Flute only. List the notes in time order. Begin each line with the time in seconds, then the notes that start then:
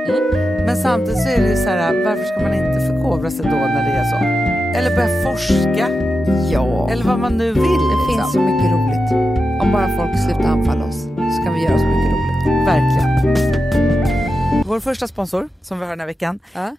Already playing: D#5
0.09 B4
0.35 D#5
1.14 F#5
1.19 E5
1.39 D5
2.16 D#5
3.45 G5
4.23 F5
4.74 D5
5.26 D#5
7.59 C6
8.37 A5
8.88 F#5
9.39 G5
11.19 A5
11.44 A#5
12.48 A5
12.99 A5
13.03 G5
13.25 D#5
13.51 D5
14.03 G5
14.07 F5
14.28 A5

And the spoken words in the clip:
Mm. Men samtidigt så är det ju så här, varför ska man inte förkovra sig då när det är så? Eller börja forska, Ja, eller vad man nu vill. det liksom. finns så mycket roligt. Om bara folk slutar anfalla oss så kan vi göra så mycket roligt. Verkligen. Vår första sponsor som vi har den här veckan, Ja.